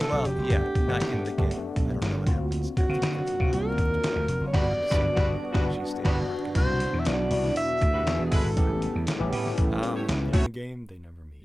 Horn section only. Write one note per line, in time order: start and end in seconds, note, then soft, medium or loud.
4.53 4.66 G3 medium
4.53 4.66 F#4 medium
4.53 4.66 B4 loud
4.90 5.04 G3 loud
4.90 5.03 F#4 loud
4.90 5.03 B4 loud
5.15 5.29 G3 medium
5.15 5.29 F#4 medium
5.15 5.29 B4 loud
5.53 5.67 G3 medium
5.53 5.66 F#4 loud
5.53 5.66 B4 loud
6.04 6.17 G3 loud
6.04 6.17 F#4 medium
6.04 6.17 B4 medium
7.93 8.04 G3 medium
7.93 8.04 F#4 medium
7.93 8.04 B4 medium
8.32 8.48 G#3 loud
8.32 8.48 E4 loud
8.32 8.48 B4 loud
9.95 10.06 A3 medium
9.95 10.06 G4 medium
9.95 10.06 C#5 medium
10.33 10.46 A3 loud
10.33 10.46 F#4 loud
10.33 10.46 C#5 loud